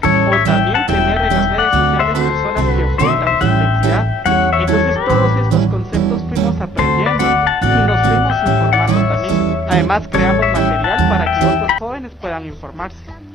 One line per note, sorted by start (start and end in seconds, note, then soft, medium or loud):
0.03 0.72 A1 medium
0.03 0.26 E3 medium
0.03 0.26 G3 medium
0.03 0.26 C#4 medium
0.03 0.26 E4 medium
0.03 0.29 A4 medium
0.03 0.26 A4 medium
0.03 0.31 C#5 loud
0.32 0.45 C#5 medium
0.32 0.45 E5 medium
0.45 0.57 E3 medium
0.45 0.57 G3 medium
0.45 0.58 C#4 medium
0.45 0.58 E4 medium
0.45 0.58 A4 medium
0.45 0.72 E5 medium
0.45 0.75 G5 loud
0.74 0.88 F#5 medium
0.74 0.89 A5 medium
0.88 1.56 E1 medium
0.88 1.10 E3 medium
0.88 1.10 G3 medium
0.88 1.10 C#4 medium
0.88 1.10 E4 medium
0.88 1.11 A4 medium
0.88 1.14 E5 medium
0.88 1.15 G5 loud
1.16 1.55 E5 medium
1.16 1.59 G5 loud
1.30 1.42 E3 medium
1.30 1.42 G3 medium
1.30 1.42 C#4 medium
1.30 1.43 E4 medium
1.30 1.43 A4 medium
1.58 1.97 D5 medium
1.58 2.02 F#5 medium
1.73 2.40 D2 medium
1.73 1.95 D3 medium
1.73 1.95 A3 medium
1.73 1.95 C4 medium
1.73 1.95 F#4 medium
1.73 1.95 A4 medium
1.99 2.13 C5 medium
1.99 2.15 E5 medium
2.15 2.27 D3 medium
2.15 2.27 A3 medium
2.15 2.27 C4 medium
2.15 2.27 F#4 medium
2.15 2.95 A4 medium
2.15 2.27 A4 medium
2.15 2.70 C5 medium
2.56 2.92 C2 medium
2.56 2.79 D3 medium
2.56 2.79 A3 medium
2.56 2.79 C4 medium
2.56 2.80 F#4 medium
2.56 2.80 A4 medium
2.70 2.95 B4 medium
2.98 3.35 B1 medium
2.98 3.11 D3 medium
2.98 3.11 A3 medium
2.98 3.11 C4 medium
2.98 3.11 F#4 medium
2.98 3.12 A4 medium
2.98 3.24 C5 medium
2.98 3.25 E5 medium
3.27 3.40 C5 medium
3.27 3.40 E5 medium
3.41 4.08 A1 medium
3.41 3.63 E3 medium
3.41 3.63 G3 medium
3.41 3.63 C#4 medium
3.41 3.63 E4 medium
3.41 3.64 A4 medium
3.41 4.22 E5 medium
3.41 4.21 G5 medium
3.83 3.95 E3 medium
3.83 3.95 G3 medium
3.83 3.95 C#4 medium
3.83 3.95 E4 medium
3.83 3.95 A4 medium
4.25 4.93 E2 medium
4.25 4.47 E3 medium
4.25 4.48 G3 medium
4.25 4.48 C#4 medium
4.25 4.48 E4 medium
4.25 4.48 A4 medium
4.25 4.51 C#5 medium
4.25 4.52 F#5 medium
4.53 4.66 C#5 medium
4.53 4.68 E5 medium
4.67 4.79 E3 medium
4.67 4.79 G3 medium
4.67 4.80 C#4 medium
4.67 4.80 E4 medium
4.67 4.93 A4 medium
4.67 4.80 A4 medium
4.67 4.96 C#5 medium
4.96 5.48 G4 medium
4.96 5.48 B4 medium
5.09 5.77 A1 medium
5.09 5.31 E3 soft
5.09 5.32 G3 medium
5.09 5.32 C#4 medium
5.09 5.32 E4 medium
5.09 5.32 A4 medium
5.51 5.63 E3 medium
5.51 5.63 G3 medium
5.51 5.64 C#4 medium
5.51 5.64 E4 medium
5.51 5.64 A4 medium
5.93 6.61 E2 medium
5.93 6.15 E3 medium
5.93 6.16 G3 medium
5.93 6.16 C#4 medium
5.93 6.16 E4 medium
5.93 6.16 A4 medium
6.35 6.47 E3 medium
6.35 6.47 G3 medium
6.35 6.48 C#4 medium
6.35 6.48 E4 medium
6.35 6.48 A4 medium
6.77 7.45 D2 medium
6.77 6.99 D3 soft
6.77 7.00 A3 medium
6.77 7.00 C4 medium
6.77 7.00 F#4 medium
6.77 7.04 A4 medium
6.77 7.00 A4 medium
6.77 7.04 C5 medium
7.06 7.19 B4 medium
7.06 7.18 D5 medium
7.19 7.31 D3 medium
7.19 7.31 A3 medium
7.19 7.31 C4 medium
7.19 7.31 F#4 medium
7.19 7.32 A4 medium
7.19 7.45 D5 medium
7.19 7.45 F#5 medium
7.46 7.60 F#5 medium
7.46 7.62 A5 loud
7.61 8.29 A1 medium
7.61 7.84 D3 medium
7.61 7.84 A3 medium
7.61 7.84 C4 medium
7.61 7.84 F#4 medium
7.61 7.85 A4 medium
7.61 7.88 D5 medium
7.61 7.87 F#5 loud
7.88 8.28 D5 medium
7.88 8.28 F#5 medium
8.03 8.15 D3 medium
8.03 8.16 A3 medium
8.03 8.16 C4 medium
8.03 8.16 F#4 medium
8.03 8.16 A4 medium
8.30 8.70 E5 medium
8.30 8.74 G5 loud
8.46 9.13 A1 medium
8.46 8.68 E3 medium
8.46 8.68 G3 medium
8.46 8.68 C#4 medium
8.46 8.69 E4 medium
8.46 8.68 A4 medium
8.73 8.87 D5 medium
8.73 8.87 F#5 medium
8.88 8.99 E3 medium
8.88 9.00 G3 medium
8.88 9.00 C#4 medium
8.88 9.00 E4 medium
8.88 9.00 A4 medium
8.88 9.68 C#5 medium
8.88 9.68 E5 medium
9.28 9.97 E2 medium
9.28 9.51 E3 medium
9.28 9.51 G3 medium
9.28 9.52 C#4 medium
9.28 9.52 E4 medium
9.28 9.52 A4 medium
9.71 9.83 E3 medium
9.71 9.83 G3 medium
9.71 9.84 C#4 medium
9.71 9.84 E4 medium
9.71 9.84 A4 medium
10.13 10.81 A1 medium
10.13 10.36 E3 medium
10.13 10.36 G3 medium
10.13 10.36 C#4 medium
10.13 10.36 E4 medium
10.13 10.36 A4 medium
10.13 10.40 A4 medium
10.13 10.42 C#5 medium
10.42 10.56 C#5 medium
10.42 10.55 E5 medium
10.55 10.67 E3 medium
10.55 10.67 G3 medium
10.55 10.68 C#4 medium
10.55 10.68 E4 medium
10.55 10.68 A4 medium
10.55 10.82 E5 medium
10.55 10.81 G5 medium
10.84 11.23 F#5 medium
10.84 11.27 A5 medium
10.98 11.66 E2 medium
10.98 11.20 E3 medium
10.98 11.20 G3 medium
10.98 11.20 C#4 medium
10.98 11.21 E4 medium
10.98 11.21 A4 medium
11.26 11.65 E5 medium
11.26 11.69 G5 medium
11.41 11.52 E3 medium
11.41 11.52 G3 medium
11.41 11.53 C#4 medium
11.41 11.53 E4 medium
11.41 11.53 A4 medium
11.69 11.78 G5 medium
11.69 11.78 B5 loud